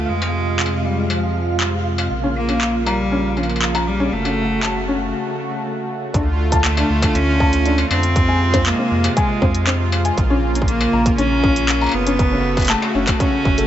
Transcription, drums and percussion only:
0.22 struck metal medium
0.60 clap loud
0.66 struck metal soft
1.10 struck metal medium
1.60 clap loud
1.60 struck metal soft
1.98 struck metal medium
2.49 struck metal soft
2.61 clap loud
2.87 struck metal medium
3.37 struck metal soft
3.43 struck metal soft
3.50 struck metal soft
3.56 struck metal soft
3.62 clap loud
3.75 struck metal medium
4.25 struck metal medium
4.63 clap loud
4.63 struck metal medium
6.14 kick loud
6.14 closed hi-hat medium
6.52 kick medium
6.52 closed hi-hat medium
6.65 clap loud
6.65 closed hi-hat medium
6.77 struck metal medium
7.02 kick medium
7.02 closed hi-hat medium
7.02 struck metal medium
7.15 closed hi-hat medium
7.40 kick loud
7.53 closed hi-hat medium
7.66 closed hi-hat medium
7.78 struck metal medium
7.91 struck metal medium
8.03 closed hi-hat medium
8.16 kick loud
8.16 closed hi-hat medium
8.54 kick medium
8.54 closed hi-hat medium
8.54 struck metal soft
8.66 clap loud
8.66 closed hi-hat medium
9.04 closed hi-hat medium
9.04 struck metal medium
9.17 kick loud
9.17 closed hi-hat medium
9.42 kick loud
9.55 closed hi-hat medium
9.67 clap loud
9.67 closed hi-hat medium
9.92 struck metal medium
10.05 closed hi-hat medium
10.18 kick loud
10.18 closed hi-hat medium
10.55 closed hi-hat medium
10.62 kick medium
10.68 closed hi-hat medium
10.81 struck metal medium
11.06 kick medium
11.06 closed hi-hat medium
11.18 closed hi-hat medium
11.44 kick loud
11.56 closed hi-hat medium
11.69 clap loud
11.69 closed hi-hat medium
11.81 struck metal soft
11.84 struck metal soft
11.86 struck metal soft
11.89 struck metal soft
11.92 struck metal soft
12.07 closed hi-hat medium
12.19 kick loud
12.19 closed hi-hat soft
12.57 kick medium
12.57 closed hi-hat soft
12.57 struck metal soft
12.60 closed hi-hat soft
12.60 struck metal soft
12.62 closed hi-hat soft
12.65 closed hi-hat medium
12.65 struck metal soft
12.67 clap loud
12.67 closed hi-hat medium
12.70 closed hi-hat medium
12.74 struck metal soft
12.78 struck metal soft
12.82 struck metal medium
13.07 kick medium
13.07 clap medium
13.07 closed hi-hat medium
13.07 struck metal medium
13.20 kick loud
13.20 closed hi-hat medium
13.45 kick loud
13.58 closed hi-hat medium

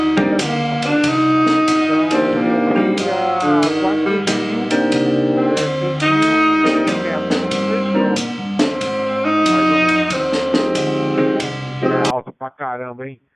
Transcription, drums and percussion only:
0.18 kick medium
0.39 kick soft
0.39 hi-hat pedal medium
0.39 ride medium
0.82 ride soft
1.04 kick soft
1.04 ride medium
1.46 snare soft
1.68 kick soft
1.68 hi-hat pedal medium
1.68 ride medium
2.11 ride medium
2.33 kick soft
2.97 kick soft
2.97 hi-hat pedal medium
2.97 ride medium
3.40 ride soft
3.63 kick soft
3.63 ride medium
4.27 kick soft
4.27 hi-hat pedal medium
4.27 ride medium
4.71 ride soft
4.92 kick soft
4.92 ride medium
5.57 kick soft
5.57 hi-hat pedal medium
5.57 ride medium
6.00 ride soft
6.22 kick soft
6.22 ride medium
6.65 snare soft
6.87 kick soft
6.87 hi-hat pedal soft
6.87 ride medium
7.30 snare soft
7.51 kick soft
7.51 ride medium
8.16 kick soft
8.16 hi-hat pedal medium
8.16 ride medium
8.59 snare medium
8.59 ride soft
8.81 kick soft
8.81 ride medium
9.46 kick soft
9.46 hi-hat pedal medium
9.46 ride medium
9.88 ride medium
10.10 kick soft
10.10 ride medium
10.32 snare soft
10.54 snare soft
10.75 kick soft
10.75 hi-hat pedal medium
10.75 ride medium
11.40 kick soft
11.40 ride medium
12.04 kick soft
12.04 hi-hat pedal medium
12.04 ride medium

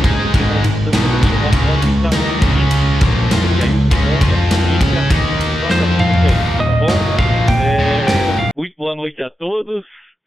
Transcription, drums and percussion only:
0.04 kick loud
0.04 ride medium
0.34 kick loud
0.34 ride medium
0.64 ride medium
0.93 snare loud
0.93 ride medium
1.23 kick loud
1.23 ride medium
1.53 kick loud
1.53 ride medium
1.82 ride medium
2.12 snare loud
2.12 ride medium
2.42 kick loud
2.42 ride medium
2.71 ride medium
3.01 kick loud
3.01 ride medium
3.31 snare loud
3.31 ride loud
3.61 ride medium
3.91 kick loud
3.91 ride medium
4.21 kick loud
4.21 ride medium
4.51 snare loud
4.51 ride loud
4.81 kick loud
4.81 ride medium
5.10 kick loud
5.10 ride medium
5.41 ride medium
5.70 snare medium
5.99 mid tom medium
6.14 floor tom medium
6.28 kick medium
6.28 open hi-hat soft
6.88 snare medium
6.88 open hi-hat soft
7.19 kick loud
7.48 kick medium
7.48 open hi-hat soft
8.08 snare loud
8.08 open hi-hat medium

